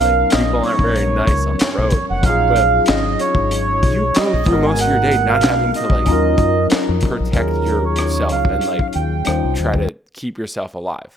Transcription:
0.00 0.23 B1 medium
0.00 2.18 F#3 medium
0.00 2.19 B3 medium
0.00 2.20 C#4 medium
0.00 2.24 D#4 medium
0.00 2.22 A#4 medium
0.00 0.34 F5 loud
0.00 closed hi-hat medium
0.30 0.60 A#1 medium
0.30 0.62 D#5 medium
0.30 snare loud
0.30 clap medium
0.30 closed hi-hat medium
0.63 1.56 C#5 medium
0.63 open hi-hat soft
0.79 1.20 A#1 medium
0.79 kick medium
0.96 closed hi-hat medium
1.27 1.55 C#2 medium
1.27 kick loud
1.27 closed hi-hat medium
1.59 2.06 C#5 medium
1.59 muted fingered electric bass stroke soft
1.59 snare loud
1.59 clap medium
1.59 closed hi-hat medium
1.78 1.90 B1 medium
1.90 kick medium
1.90 closed hi-hat medium
2.10 2.22 F1 medium
2.10 2.24 F#5 medium
2.22 2.78 A#1 loud
2.22 4.42 F#3 medium
2.22 4.42 C#4 medium
2.22 4.44 D#4 medium
2.22 2.84 F5 loud
2.22 kick loud
2.22 closed hi-hat medium
2.27 4.45 F4 medium
2.27 4.46 G#4 medium
2.56 closed hi-hat medium
2.86 3.15 G#1 medium
2.86 3.20 D#5 medium
2.86 snare loud
2.86 clap medium
2.86 closed hi-hat medium
3.19 4.18 C#5 medium
3.19 closed hi-hat medium
3.35 3.84 G#1 medium
3.35 kick medium
3.51 closed hi-hat medium
3.83 4.11 B1 medium
3.83 kick medium
3.83 closed hi-hat medium
4.14 4.66 D#5 loud
4.14 muted fingered electric bass stroke soft
4.14 snare loud
4.14 clap medium
4.14 closed hi-hat loud
4.34 4.45 A#1 medium
4.45 5.44 G#1 loud
4.45 6.02 G#3 medium
4.45 6.03 B3 medium
4.45 kick loud
4.45 closed hi-hat medium
4.49 6.04 D#4 medium
4.49 6.05 F#4 medium
4.49 6.06 A#4 medium
4.66 4.80 G#5 medium
4.79 5.30 F#5 loud
4.79 closed hi-hat medium
5.11 closed hi-hat medium
5.29 5.72 F5 loud
5.41 5.71 B1 medium
5.41 snare loud
5.41 clap medium
5.41 closed hi-hat medium
5.74 6.67 D#5 medium
5.74 closed hi-hat medium
5.90 6.04 A#1 medium
5.90 kick medium
6.04 6.34 D#2 loud
6.04 7.30 F#3 medium
6.04 7.31 C#4 medium
6.04 7.32 D#4 medium
6.04 kick medium
6.04 closed hi-hat medium
6.10 7.33 F4 medium
6.10 7.34 A#4 medium
6.38 6.66 F#2 medium
6.38 kick medium
6.38 closed hi-hat medium
6.70 muted fingered electric bass stroke soft
6.70 snare loud
6.70 clap medium
6.70 closed hi-hat medium
6.89 7.01 F2 medium
7.01 kick medium
7.01 closed hi-hat medium
7.20 7.32 A#1 medium
7.32 8.32 D#2 medium
7.32 9.20 F#3 soft
7.32 9.21 C#4 soft
7.32 9.22 D#4 soft
7.32 7.85 A#4 medium
7.32 kick medium
7.32 closed hi-hat medium
7.38 9.23 F4 soft
7.38 9.24 G#4 medium
7.66 closed hi-hat medium
7.85 8.32 C#5 medium
7.96 cross-stick medium
7.96 closed hi-hat medium
8.29 8.58 C#2 medium
8.29 8.79 F5 medium
8.29 closed hi-hat medium
8.45 kick medium
8.61 closed hi-hat medium
8.79 8.87 F5 medium
8.79 kick medium
8.93 9.22 D#2 medium
8.93 9.54 G5 medium
8.93 closed hi-hat medium
9.24 9.41 D#2 medium
9.24 9.89 G3 medium
9.24 9.89 C#4 soft
9.24 9.89 D#4 soft
9.24 9.89 F4 soft
9.24 9.89 C5 medium
9.24 cross-stick medium
9.24 closed hi-hat medium
9.44 9.56 C2 medium
9.56 9.86 D#2 medium
9.56 closed hi-hat soft
9.74 kick medium

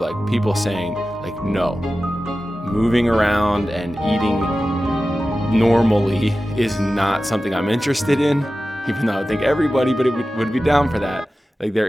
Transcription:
0.00 0.12 G2 soft
0.00 0.12 G3 soft
0.00 0.12 A#3 soft
0.00 0.53 D#4 soft
0.00 0.74 D#5 soft
0.10 0.47 G#1 medium
0.10 1.41 G#2 soft
0.10 0.46 G#2 medium
0.10 0.50 C6 medium
0.32 0.96 G#3 soft
0.52 0.62 D#4 soft
0.52 1.41 D#4 soft
0.52 0.61 G#4 soft
0.52 0.62 D#5 soft
0.52 0.73 G#5 medium
0.75 1.42 D#5 soft
0.75 0.95 A#5 medium
0.96 2.46 G#3 soft
0.96 1.05 D#4 soft
0.96 1.04 G#4 soft
0.96 1.05 D#5 soft
0.96 1.36 C6 medium
1.19 1.42 D#3 soft
1.38 1.75 F1 medium
1.38 1.75 F2 medium
1.38 2.71 F3 soft
1.38 1.99 C#6 medium
1.62 2.24 F4 soft
1.83 1.91 C#4 soft
1.83 1.91 G#4 soft
1.83 2.71 C#5 soft
1.83 1.91 F5 soft
2.03 3.32 G#4 soft
2.03 2.24 D#6 medium
2.26 2.35 C#4 soft
2.26 2.71 F4 soft
2.26 2.34 G#4 soft
2.26 2.34 F5 soft
2.26 2.66 C#6 medium
2.47 3.75 G#3 soft
2.67 3.05 E1 medium
2.67 3.05 E2 medium
2.67 4.00 E3 medium
2.67 3.08 D6 medium
2.91 3.54 D4 soft
3.12 3.21 E4 soft
3.12 3.20 G#4 soft
3.12 4.00 D5 soft
3.12 3.21 D5 soft
3.12 3.32 E6 medium
3.34 4.00 G#4 soft
3.55 4.00 D4 soft
3.55 3.65 E4 soft
3.55 3.63 G#4 soft
3.55 3.63 D5 soft
3.77 4.00 G#3 soft
3.97 4.39 D#2 medium
3.97 4.43 D#3 soft
3.97 4.39 A#3 medium
3.97 4.39 A#4 soft
3.97 4.38 D#5 medium
3.97 4.18 G5 medium
4.20 4.43 D#4 soft
4.20 4.43 A#4 soft
4.20 4.40 C6 medium
4.41 4.86 F1 soft
4.41 4.85 F2 soft
4.41 4.87 F3 soft
4.41 4.85 C#4 soft
4.41 4.85 G#4 soft
4.41 4.86 C#5 soft
4.41 4.62 D#6 medium
4.62 5.32 C#4 soft
4.62 4.83 C#6 soft
4.85 5.31 D#2 soft
4.85 5.32 D#3 soft
4.85 5.30 C#4 soft
4.85 5.30 G4 soft
4.85 5.29 D#5 soft
4.85 5.17 C6 medium
5.07 5.76 D#4 soft
5.07 5.33 C#5 soft
5.20 5.30 A#5 medium
5.30 6.45 G#1 soft
5.30 6.49 G#2 soft
5.30 6.45 G#2 soft
5.30 6.48 C4 soft
5.30 6.45 G#4 soft
5.30 6.45 D#5 soft
5.30 6.42 G#5 medium
5.54 6.22 G#3 soft
5.77 6.58 D#4 soft
6.00 6.70 C5 soft
6.23 6.54 G#3 soft
6.45 6.70 D#3 soft
6.50 7.93 G#2 soft
6.55 7.95 G#3 soft
6.59 7.90 D#4 soft
6.64 7.03 G#1 medium
6.64 7.09 D#4 medium
6.64 7.99 B4 soft
6.68 7.03 G#2 medium
6.68 triangle soft
7.12 7.45 B3 soft
7.12 7.45 D#4 soft
7.12 7.57 C#5 medium
7.12 7.45 D#5 soft
7.55 7.88 B3 soft
7.55 7.89 D#4 soft
7.55 7.77 B4 medium
7.55 7.88 D#5 soft
7.78 9.23 G2 soft
7.78 7.88 B4 medium
7.86 9.25 A#3 soft
7.91 9.19 D#4 soft
7.95 9.30 C#5 soft
8.00 8.34 G1 medium
8.00 8.34 G2 medium
8.00 8.41 A#4 medium
8.42 8.75 C#4 soft
8.42 8.75 D#4 soft
8.42 9.28 G4 medium
8.42 8.75 D#5 soft
8.86 9.19 C#4 soft
8.86 9.19 D#4 soft
8.86 9.19 D#5 soft
9.12 10.52 G#2 soft
9.16 10.44 G#3 soft
9.21 10.56 D#4 soft
9.25 9.71 G#4 medium
9.25 10.54 B4 soft
9.30 9.64 G#1 medium
9.30 9.64 G#2 medium
9.72 10.05 B3 soft
9.72 10.05 D#4 soft
9.72 10.17 D#5 medium
9.72 10.05 G#5 soft
10.15 10.48 B3 soft
10.15 10.48 D#4 soft
10.15 10.37 C#5 medium
10.15 10.49 G#5 soft
10.38 11.25 E2 soft
10.38 10.47 C#5 medium
10.46 11.25 G#3 soft
10.50 11.25 E4 soft
10.55 11.25 B4 soft
10.55 11.01 B4 medium
10.59 10.94 E1 medium
10.59 10.93 E2 medium
11.02 11.25 B3 soft
11.02 11.25 E4 medium
11.02 11.25 G#4 medium
11.02 11.25 G#5 soft

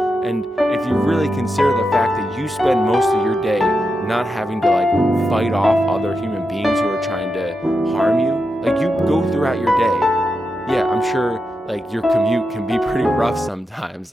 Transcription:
0.00 0.90 G#2 soft
0.00 0.91 F#3 soft
0.00 0.90 G#3 soft
0.00 0.91 C4 soft
0.00 0.58 D4 soft
0.00 0.54 F#4 medium
0.00 0.60 F#5 medium
0.58 1.55 D4 medium
0.58 1.54 D5 medium
0.90 4.91 G2 medium
0.90 4.94 G3 soft
0.90 3.60 A3 soft
0.90 4.95 B3 medium
1.58 1.90 B4 medium
1.58 1.93 B5 loud
1.92 2.07 A4 medium
1.92 2.07 A5 medium
2.59 2.91 F#4 medium
2.59 2.94 F#5 medium
2.94 3.56 G4 medium
2.94 3.56 G5 medium
3.58 4.94 F#3 soft
3.58 4.95 A3 soft
3.58 4.57 A4 medium
3.58 4.64 A5 medium
4.63 5.59 F4 medium
4.63 5.58 F5 medium
4.92 8.97 G2 medium
4.92 8.98 B2 soft
4.92 8.98 D3 soft
4.92 8.99 F3 soft
4.96 8.99 A3 soft
4.96 7.63 B3 medium
5.64 6.60 E4 medium
5.64 6.67 E5 medium
6.64 7.94 D4 medium
6.64 8.02 D5 loud
7.62 8.97 E3 soft
7.62 8.98 G3 soft
7.62 8.99 B3 soft
7.62 7.98 E4 soft
7.99 8.62 E4 medium
7.99 8.67 E5 medium
8.67 9.62 C#4 medium
8.67 9.69 C#5 medium
8.96 13.01 F#2 soft
8.96 13.02 E3 soft
8.96 13.03 F#3 soft
9.02 13.04 A3 medium
9.67 9.98 B4 medium
9.67 10.01 B5 medium
10.02 10.17 A4 medium
10.02 10.17 A5 medium
10.69 11.98 F#4 medium
10.69 12.07 F#5 medium
12.03 12.65 E4 medium
12.03 12.65 E5 medium
12.70 12.78 F#4 medium
12.70 12.78 F#5 medium
13.00 13.48 E2 soft
13.00 13.48 D3 soft
13.05 13.48 C4 medium
13.05 13.48 G#4 medium
13.05 13.48 G#5 medium

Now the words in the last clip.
And if you really consider the fact that you spend most of your day not having to like fight off other human beings who are trying to harm you. Like you go throughout your day. Yeah, I'm sure like your commute can be pretty rough sometimes.